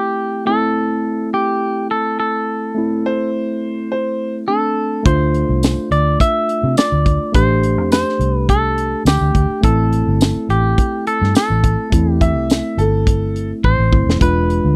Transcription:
Already playing: A3 C4 E4 G4
0.45 A3 C4 E4 A4
1.34 G4
1.91 A4
2.20 A4
2.75 A3 C4 E4
3.06 C5
3.92 C5
4.47 A3 C4 D4 A4
5.03 D2 A3 D4 F4 C5, kick, closed hi-hat
5.34 closed hi-hat
5.49 C2
5.63 snare, closed hi-hat, tambourine
5.91 D2 D5, closed hi-hat
6.20 E5, kick, closed hi-hat
6.49 closed hi-hat
6.63 C3
6.77 D5, snare, closed hi-hat, tambourine
6.92 D2
7.06 kick, closed hi-hat
7.32 A1 A3 D4 G4 C5, kick, closed hi-hat
7.63 closed hi-hat
7.78 F2
7.92 C5, snare, closed hi-hat, tambourine
8.09 snare
8.19 C2, closed hi-hat
8.34 B4
8.49 A4, kick, closed hi-hat
8.78 closed hi-hat
9.05 D2 G4, snare, closed hi-hat, tambourine
9.21 D2
9.35 D2, kick, closed hi-hat
9.61 A1 A3 C4 E4 A4, kick, closed hi-hat
9.92 closed hi-hat
10.07 G1
10.21 snare, closed hi-hat, tambourine
10.36 muted fingered electric bass stroke
10.49 A1 G4, closed hi-hat
10.78 kick, closed hi-hat
11.07 A4, closed hi-hat
11.22 G2, snare
11.35 A4, snare, closed hi-hat, tambourine
11.50 A1
11.64 kick, closed hi-hat
11.90 E2 A3 C4 E4, kick, closed hi-hat
12.13 G4
12.21 E5, kick, closed hi-hat
12.36 C2
12.50 snare, closed hi-hat, tambourine
12.77 G1 A4, closed hi-hat
13.07 kick, closed hi-hat
13.36 closed hi-hat
13.64 A1 C5, kick
13.78 A1
13.91 G1 A3 C4 E4, kick
14.07 E1, snare
14.19 E1 G#3 D4 F4 B4, kick, closed hi-hat
14.50 closed hi-hat
14.65 D2

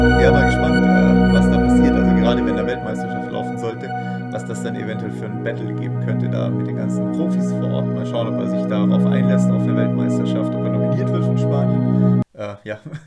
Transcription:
Already playing: B1 F#3 B3 D#4 A#4 D#5 F#5
2.71 B2
3.12 B3
3.87 D#4
4.22 G#4
5.10 D#5

